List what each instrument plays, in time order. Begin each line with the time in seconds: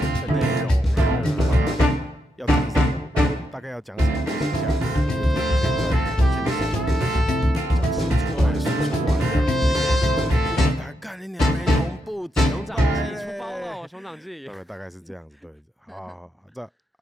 0.01 fingered electric bass D2, clean electric guitar C3 C4 F4, snare, closed hi-hat
0.14 closed hi-hat, high conga, shekere
0.28 fingered electric bass D3, clean electric guitar D3, tine electric piano F3 A3 C4 E4, high conga, claves
0.41 clean electric guitar C3 A3 C4 F4, open hi-hat, high conga, low conga, shekere
0.56 fingered electric bass C3, closed hi-hat
0.69 muted clean electric guitar stroke, kick, closed hi-hat, high conga, claves, shekere
0.84 kick, snare
0.97 fingered electric bass A1, clean electric guitar D3 A3 C4 F4, tine electric piano F3 A3 C4 E4, kick, snare, closed hi-hat, high conga, shekere
1.11 clean electric guitar B2, muted fingered electric bass stroke
1.23 fingered electric bass D3, snare, closed hi-hat, high conga, claves, shekere
1.38 clean electric guitar C3, tine electric piano F3 A3 C4 D4, kick, snare, high conga
1.51 fingered electric bass D2, clean electric guitar F3 A3 C4 F4, kick, closed hi-hat, low conga, claves, shekere
1.66 muted fingered electric bass stroke, snare, closed hi-hat
1.79 fingered electric bass D2, clean electric guitar C3 D3 F3 A3 C4 D4, baritone saxophone D3, tenor saxophone D3, tine electric piano A3 C4 D4, trombone D4, kick, snare, high conga, claves, shekere
2.48 fingered electric bass D2, clean electric guitar C3 D3 F3 A3 C4 D4, baritone saxophone D3, tenor saxophone D3, tine electric piano A3 C4 D4, trombone D4, kick, snare, high conga, claves, shekere
2.75 fingered electric bass D2, clean electric guitar C3 D3 F3 A3 C4 D4, baritone saxophone D3, tenor saxophone D3, tine electric piano A3 C4 D4, trombone D4, kick, snare, high conga, claves, shekere
3.15 fingered electric bass D2, clean electric guitar C3 D3 F3 A3 C4 D4, baritone saxophone D3, tenor saxophone D3, tine electric piano A3 C4 D4, trombone D4, kick, snare, high conga, claves, shekere
3.97 fingered electric bass D2, tine electric piano F3 A3 C4 E4, clean electric guitar F3 A3 C4 F4, kick, snare, closed hi-hat, shekere
4.14 snare
4.26 clean electric guitar G3 A3 C4 F4, snare, closed hi-hat, claves, shekere
4.39 fingered electric bass D3, clean electric guitar C4 F4, snare, closed hi-hat
4.52 tine electric piano F3 A3 C4 E4, clean electric guitar F3, snare, closed hi-hat, shekere
4.67 kick, snare, closed hi-hat, high conga, claves
4.81 clean electric guitar D3 A3 C4 F4, trumpet C5, muted fingered electric bass stroke, open hi-hat, high conga, low conga, shekere
4.95 clean electric guitar D3, fingered electric bass D3, kick, snare, closed hi-hat
5.07 clean electric guitar C3, tine electric piano F3 A3 C4 E4, closed hi-hat, claves, shekere
5.23 fingered electric bass D2, kick, closed hi-hat
5.36 clean electric guitar D3 A3 C4 F4, snare, closed hi-hat, high conga, shekere
5.50 clean electric guitar F3, kick
5.63 fingered electric bass C2, tine electric piano F3 A3 C4 E4, clean electric guitar F3, closed hi-hat, high conga, low conga, claves, shekere
5.77 fingered electric bass A1, snare, closed hi-hat, high conga
5.90 clean electric guitar D3 A3 C4 F4, trumpet A4, kick, closed hi-hat, low conga, claves, shekere
6.06 snare, closed hi-hat
6.17 fingered electric bass C2, tine electric piano F3 A3 C4 E4, clean electric guitar F3, trumpet G4, kick, snare, closed hi-hat, shekere
6.33 closed hi-hat
6.44 clean electric guitar G3 A3 C4 F4, muted fingered electric bass stroke, snare, closed hi-hat, low conga, claves, shekere
6.49 trumpet A4
6.59 fingered electric bass A1, snare, closed hi-hat
6.73 tine electric piano F3 A3 C4 E4, clean electric guitar F3, trumpet A4, closed hi-hat, shekere
6.87 kick, snare, closed hi-hat, high conga, claves
7.00 clean electric guitar D3 A3 C4 F4, open hi-hat, high conga, low conga, shekere
7.15 fingered electric bass A1, clean electric guitar D3, kick, closed hi-hat
7.28 clean electric guitar C3, tine electric piano F3 A3 C4 E4, closed hi-hat, claves, shekere
7.42 fingered electric bass D2, kick, closed hi-hat
7.55 clean electric guitar D3 C4 F4, muted fingered electric bass stroke, muted clean electric guitar stroke, snare, closed hi-hat, high conga, shekere
7.70 fingered electric bass F2, clean electric guitar F3, kick, snare, closed hi-hat
7.82 tine electric piano F3 A3 C4 E4, clean electric guitar F3, closed hi-hat, high conga, low conga, claves, shekere
7.97 fingered electric bass A1, snare, closed hi-hat, high conga
8.10 clean electric guitar D3 A3 C4 F4, kick, snare, closed hi-hat, low conga, claves, shekere
8.26 snare, closed hi-hat
8.38 fingered electric bass D2, tine electric piano F3 A3 C4 D4, clean electric guitar F3, kick, snare, closed hi-hat, shekere
8.53 snare
8.65 clean electric guitar G3 A3 F4, snare, closed hi-hat, low conga, claves, shekere
8.79 fingered electric bass D3, snare, closed hi-hat
8.91 tine electric piano F3 A3 C4 E4, clean electric guitar F3, closed hi-hat, shekere
9.07 kick, snare, closed hi-hat, high conga, claves
9.20 clean electric guitar D3 A3 C4 F4, trumpet C5, muted fingered electric bass stroke, snare, open hi-hat, high conga, low conga, shekere
9.34 clean electric guitar D3, fingered electric bass D3, kick, closed hi-hat
9.46 clean electric guitar C3, tine electric piano F3 A3 C4 E4, closed hi-hat, high conga, claves, shekere
9.62 fingered electric bass D2, kick, closed hi-hat
9.75 clean electric guitar D3 A3 C4 F4, closed hi-hat, high conga, shekere
9.89 clean electric guitar F3, kick, snare
10.01 fingered electric bass C2, tine electric piano F3 A3 C4 E4, clean electric guitar F3, closed hi-hat, high conga, claves, shekere
10.17 fingered electric bass A1, snare, closed hi-hat, high conga
10.30 clean electric guitar D3 A3 C4 F4, trumpet A4, kick, snare, closed hi-hat, low conga, claves, shekere
10.45 snare, closed hi-hat
10.57 fingered electric bass D2, clean electric guitar C3 D3 F3 A3 C4 D4, tine electric piano A3 C4 D4, trumpet A4, kick, snare, high conga, claves, shekere
11.39 fingered electric bass D2, clean electric guitar C3 D3 F3 A3 C4 D4, tine electric piano A3 C4 D4, trumpet A4, kick, snare, high conga, claves, shekere
11.66 fingered electric bass D2, clean electric guitar C3 D3 F3 A3 C4 D4, tine electric piano A3 C4 D4, trumpet A4, kick, snare, high conga, claves, shekere
12.36 fingered electric bass D2, clean electric guitar C3 D3 F3 A3 C4 D4, tine electric piano A3 C4 D4, trumpet A4, kick, snare, high conga, claves, shekere
12.77 fingered electric bass D2, clean electric guitar D3 A3 C4 F4, tine electric piano F3 A3 C4 E4, kick, ride bell, low conga, claves, shekere